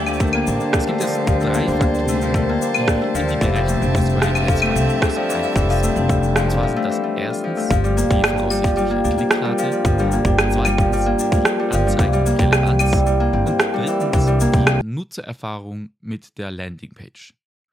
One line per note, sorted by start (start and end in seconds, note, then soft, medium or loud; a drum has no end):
0.00 0.41 D2 medium
0.00 3.42 D3 medium
0.00 1.15 G3 medium
0.00 0.20 A3 medium
0.00 1.33 C4 medium
0.00 0.47 D4 medium
0.00 0.62 D4 medium
0.00 0.75 G4 medium
0.00 0.85 D5 medium
0.00 0.85 E5 medium
0.00 0.35 G5 medium
0.06 1.00 F3 medium
0.06 0.21 C5 medium
0.06 claves medium
0.06 shaker soft
0.13 6.64 A5 medium
0.13 shaker soft
0.20 0.40 A3 medium
0.20 0.29 A#4 medium
0.20 4.28 C5 medium
0.20 kick loud
0.20 shaker soft
0.27 shaker soft
0.33 0.61 A#3 loud
0.33 0.42 G5 medium
0.33 claves medium
0.47 0.57 A1 medium
0.47 1.68 D4 medium
0.47 0.61 A#4 loud
0.47 shaker medium
0.60 0.94 A#3 medium
0.60 0.74 D4 medium
0.60 shaker soft
0.73 0.87 G4 medium
0.73 kick loud
0.73 cross-stick medium
0.73 shaker soft
0.88 1.14 A3 medium
0.88 1.01 D5 loud
1.00 1.27 F3 medium
1.00 1.14 D4 medium
1.00 shaker medium
1.14 1.27 G3 medium
1.14 1.41 A3 medium
1.14 shaker soft
1.27 1.61 D2 medium
1.27 2.21 F3 medium
1.27 1.40 G4 medium
1.27 kick loud
1.27 shaker soft
1.40 1.61 A3 medium
1.40 1.49 G5 medium
1.40 shaker soft
1.54 1.62 G3 medium
1.54 1.82 A#3 medium
1.54 shaker medium
1.68 2.55 D2 medium
1.68 1.81 D4 medium
1.68 2.62 D4 medium
1.68 shaker soft
1.81 2.15 A#3 medium
1.81 1.92 G4 medium
1.81 kick loud
1.81 shaker soft
1.94 2.02 G4 medium
1.94 shaker soft
2.08 2.35 A3 loud
2.08 2.21 D4 medium
2.08 shaker medium
2.21 3.14 F3 medium
2.21 2.34 C5 medium
2.21 shaker soft
2.34 2.55 A3 loud
2.34 2.43 A#4 loud
2.34 kick medium
2.34 shaker soft
2.49 2.74 A#3 loud
2.49 2.56 G5 medium
2.61 5.42 D4 medium
2.61 2.74 A#4 medium
2.61 shaker medium
2.74 3.08 A#3 medium
2.74 2.87 D4 medium
2.74 claves medium
2.74 shaker soft
2.88 3.01 G4 medium
2.88 kick loud
2.88 cross-stick medium
2.88 shaker soft
3.00 3.28 A3 loud
3.00 3.14 D5 loud
3.14 3.34 D2 medium
3.14 3.47 F3 loud
3.14 3.27 D4 medium
3.14 shaker medium
3.28 3.41 G3 medium
3.28 3.69 A3 medium
3.28 shaker soft
3.41 3.75 F1 loud
3.41 4.35 E3 medium
3.41 3.55 G4 loud
3.41 kick medium
3.41 shaker soft
3.55 4.21 F3 loud
3.55 3.63 G5 medium
3.55 shaker soft
3.68 3.76 G3 medium
3.68 3.96 A3 medium
3.68 6.63 C4 medium
3.68 shaker medium
3.74 6.63 E5 medium
3.82 4.69 F1 medium
3.82 4.76 C4 medium
3.82 3.95 D4 medium
3.82 shaker soft
3.95 4.62 A3 medium
3.95 4.07 G4 medium
3.95 kick medium
3.95 shaker soft
4.08 4.16 G4 medium
4.08 shaker soft
4.22 4.48 F3 loud
4.22 4.35 D4 medium
4.22 cross-stick medium
4.22 shaker medium
4.35 5.28 E3 medium
4.35 4.48 C5 medium
4.35 claves medium
4.35 shaker soft
4.48 5.15 F3 loud
4.48 4.56 A4 loud
4.48 kick medium
4.48 shaker soft
4.62 4.89 A3 loud
4.62 4.70 G5 medium
4.62 claves medium
4.75 4.85 C2 medium
4.75 5.97 C4 medium
4.75 4.88 A4 loud
4.75 shaker medium
4.88 5.83 A3 medium
4.88 5.01 D4 medium
4.88 shaker soft
5.02 5.16 G4 medium
5.02 kick loud
5.02 cross-stick medium
5.02 shaker soft
5.16 5.42 F3 medium
5.16 5.29 D5 loud
5.29 5.55 E3 loud
5.29 5.42 D4 medium
5.29 shaker medium
5.43 5.69 F3 medium
5.43 5.56 G3 medium
5.43 shaker soft
5.56 5.90 F1 loud
5.56 6.49 E3 medium
5.56 5.69 G4 loud
5.56 kick loud
5.56 shaker soft
5.70 6.35 F3 loud
5.70 5.77 G5 medium
5.70 shaker soft
5.83 5.91 G3 medium
5.83 6.10 A3 medium
5.83 shaker medium
5.96 6.63 F1 medium
5.96 8.97 C4 medium
5.96 6.09 D4 medium
5.96 shaker soft
6.09 6.76 A3 medium
6.09 6.21 G4 medium
6.09 kick medium
6.09 shaker soft
6.23 6.31 G4 medium
6.23 shaker soft
6.35 6.62 F3 loud
6.35 6.49 D4 medium
6.35 cross-stick medium
6.35 shaker medium
6.48 6.89 E3 medium
6.48 6.62 C5 medium
6.48 shaker soft
6.63 7.43 F3 medium
6.76 7.03 A3 loud
6.90 7.76 E3 medium
7.04 7.57 A3 medium
7.30 9.82 F4 medium
7.44 7.70 F3 medium
7.57 8.03 A3 medium
7.69 8.04 G1 medium
7.69 8.62 F3 medium
7.69 7.83 G4 medium
7.69 kick loud
7.69 shaker soft
7.84 8.49 G3 loud
7.84 7.96 G4 medium
7.84 shaker soft
7.97 8.23 A#3 medium
7.97 8.10 G4 medium
7.97 shaker medium
8.10 8.98 G1 medium
8.10 9.04 D4 medium
8.10 8.23 G5 medium
8.10 kick loud
8.10 shaker soft
8.24 8.90 A#3 medium
8.24 8.37 G5 medium
8.24 cross-stick loud
8.24 claves medium
8.24 shaker soft
8.38 8.50 F4 medium
8.38 shaker soft
8.50 8.75 G3 loud
8.50 8.63 G5 medium
8.50 claves medium
8.50 shaker medium
8.64 9.57 F3 medium
8.64 8.77 G5 medium
8.64 kick loud
8.64 shaker soft
8.77 9.44 G3 loud
8.77 8.90 F4 medium
8.77 shaker soft
8.90 9.17 A#3 loud
8.90 9.03 G4 medium
9.04 9.14 D2 medium
9.04 10.26 D4 medium
9.04 9.17 G4 loud
9.04 shaker medium
9.18 10.12 A#3 medium
9.18 9.25 C5 medium
9.18 shaker soft
9.31 9.44 A#4 medium
9.31 cross-stick loud
9.31 shaker soft
9.45 9.71 G3 medium
9.45 9.58 F4 medium
9.58 9.84 F3 loud
9.58 9.72 G5 medium
9.58 shaker medium
9.72 9.98 G3 medium
9.72 9.80 D4 medium
9.72 shaker soft
9.85 10.19 G1 loud
9.85 10.78 F3 medium
9.85 9.98 G4 medium
9.85 kick loud
9.85 shaker soft
9.98 10.65 G3 medium
9.98 10.12 G4 loud
9.98 shaker soft
10.12 10.39 A#3 medium
10.12 10.26 G4 loud
10.12 shaker medium
10.25 11.12 G1 loud
10.25 11.19 D4 medium
10.25 10.39 G5 loud
10.25 kick loud
10.25 shaker soft
10.38 11.06 A#3 medium
10.38 10.52 G5 medium
10.38 cross-stick medium
10.38 claves medium
10.38 shaker soft
10.52 10.65 F4 medium
10.52 shaker soft
10.65 10.92 G3 loud
10.65 10.79 G5 medium
10.65 claves medium
10.65 shaker medium
10.78 11.72 F3 medium
10.78 10.92 G5 medium
10.78 kick loud
10.78 shaker soft
10.93 11.58 G3 loud
10.93 11.06 F4 medium
10.93 shaker soft
11.06 11.32 A#3 loud
11.06 11.18 G4 medium
11.19 14.00 D4 medium
11.19 11.32 G4 medium
11.19 shaker medium
11.32 12.26 A#3 medium
11.32 11.40 C5 medium
11.32 kick loud
11.32 shaker soft
11.45 11.59 A#4 medium
11.45 cross-stick loud
11.45 shaker soft
11.58 11.85 G3 medium
11.58 11.71 F4 medium
11.72 11.91 G1 medium
11.72 12.04 F3 loud
11.72 11.85 G5 medium
11.72 shaker medium
11.85 12.04 G3 medium
11.85 11.93 D4 medium
11.99 12.33 C2 medium
11.99 12.92 E3 medium
11.99 12.10 G4 medium
11.99 kick loud
11.99 shaker soft
12.12 12.79 G3 loud
12.12 12.24 G4 loud
12.12 shaker soft
12.26 12.52 A#3 medium
12.26 12.38 G4 loud
12.26 shaker medium
12.39 13.27 C2 loud
12.39 13.33 C4 medium
12.39 12.52 G5 loud
12.39 kick loud
12.39 shaker soft
12.53 13.20 A#3 medium
12.53 12.66 G5 medium
12.53 cross-stick medium
12.53 claves medium
12.53 shaker soft
12.66 12.79 E4 medium
12.66 shaker soft
12.79 13.05 G3 loud
12.79 12.93 G5 medium
12.79 claves medium
12.79 shaker medium
12.93 13.86 E3 medium
12.93 13.06 G5 medium
12.93 kick loud
12.93 shaker soft
13.06 13.72 G3 medium
13.06 13.19 E4 medium
13.06 shaker soft
13.19 13.46 A#3 loud
13.19 13.32 G4 medium
13.33 13.43 G1 medium
13.33 14.54 C4 medium
13.33 13.46 G4 loud
13.45 14.41 A#3 medium
13.45 13.53 C5 medium
13.45 shaker soft
13.59 13.72 A#4 medium
13.59 cross-stick loud
13.59 shaker soft
13.72 14.00 G3 loud
13.72 13.85 E4 medium
13.87 14.13 E3 medium
13.87 13.99 G5 medium
13.87 shaker medium
13.99 14.26 G3 medium
13.99 14.07 D4 medium
13.99 shaker soft
14.13 14.47 C2 loud
14.13 14.81 E3 medium
14.13 14.25 G4 medium
14.13 kick loud
14.13 shaker soft
14.26 14.81 G3 loud
14.26 14.39 G4 medium
14.26 shaker soft
14.40 14.67 A#3 loud
14.40 14.53 G4 medium
14.40 shaker medium
14.52 14.81 C2 medium
14.52 14.81 C4 medium
14.52 14.64 G5 loud
14.52 kick loud
14.52 shaker soft
14.65 14.81 A#3 medium
14.65 14.79 G5 medium
14.65 cross-stick loud
14.65 claves medium
14.65 shaker soft